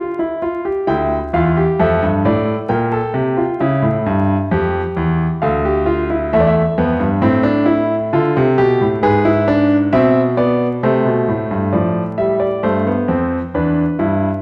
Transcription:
Already playing: D3 F4 D5
0.19 E4
0.42 F4
0.65 G4
0.87 D2 E4 G5
1.33 E2 F4 F5
1.57 G4
1.80 F2 A4 E5
2.03 G2
2.25 A2 D5
2.69 A#2 A#4 G5
2.92 A4
3.14 C3 G4
3.37 F4
3.60 C#3 E4
3.82 A2
4.06 G2
4.51 F2 G4
4.97 E2
5.42 D2 A4 F5
5.65 G4
5.86 F4
6.10 E4
6.33 E2 A3 E5
6.40 D5
6.47 E5
6.78 F2 B3
7.00 G2
7.22 A2 C4
7.43 D4
7.66 E4
8.13 D3 F4 A4
8.37 C3
8.58 B2 G4
8.81 A2
9.03 G#2 G#4 B4
9.25 E4
9.48 D4
9.92 B2 C4 E5
10.37 B3 D5
10.83 C3 A3 C5
11.05 B2
11.28 A2
11.51 G2
11.73 A2 F3 D5
12.18 G3 E5
12.40 D5
12.63 G2 A3 C5
12.87 B3
13.08 F2 C4
13.54 E2 D4 B4
13.99 G2 E4

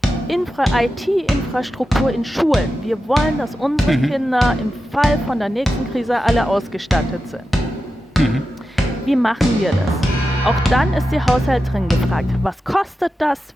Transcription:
0.04 kick
0.66 kick
1.29 kick
1.92 kick
2.54 kick
3.17 kick
3.79 kick
4.41 kick
5.04 kick
5.66 kick
6.29 kick
6.91 kick
7.53 kick
8.16 kick
8.78 kick
9.41 kick, snare
9.72 mid tom
9.87 floor tom
10.03 C2, kick, crash
10.50 C2
10.66 C2, kick
11.28 C2, kick
11.90 B1, kick
12.22 B1

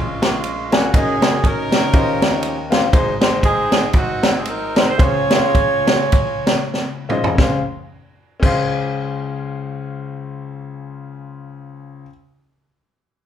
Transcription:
Already playing: A#1 A#2 G#3 C#4 F4
0.22 snare, ride
0.44 ride
0.72 C#4 F4 F#4 G#4 A#4 G#5, snare, ride
0.93 F#1 F#2 C#4 D#4 F#4 G#4 A#4 D#5, kick, ride
1.21 C#4 D#4 F#4 A#4 C#5, snare, ride
1.44 C#4 D#4 A#4, kick, ride
1.72 snare, ride
1.93 D#2 D#3 C#4 F4 G4 C5 D#5, kick, ride
2.22 snare, ride
2.43 ride
2.70 C#4 F4 G4 C5 F5, snare, ride
2.92 G#1 G#2 D#4 G#4 C5, kick, ride
3.20 D#4 G#4 C5, snare, ride
3.43 C4 D#4 G#4, kick, ride
3.72 snare, ride
3.93 C4 D#4 F#4, kick, ride
4.23 snare, ride
4.37 G#4
4.45 D#4 A#4, ride
4.75 D#4 G#4 C5, snare, ride
4.90 C5
4.98 C#2 C#3 C#4 F4 G#4 C5 C#5 F5, kick, ride
5.30 C#4 F4 G#4 E5 C6, snare, ride
5.37 F5
5.55 kick, ride
5.87 snare, ride
6.12 kick, ride
6.47 snare, ride
6.74 snare
7.09 C#4 F4 G#4 C5 D#5, mid tom
7.24 floor tom
7.35 C#2 C#4 G#4, kick, snare
7.39 C5 F5
8.40 C#2 C#4 G#4 C5, kick, crash
8.46 F5

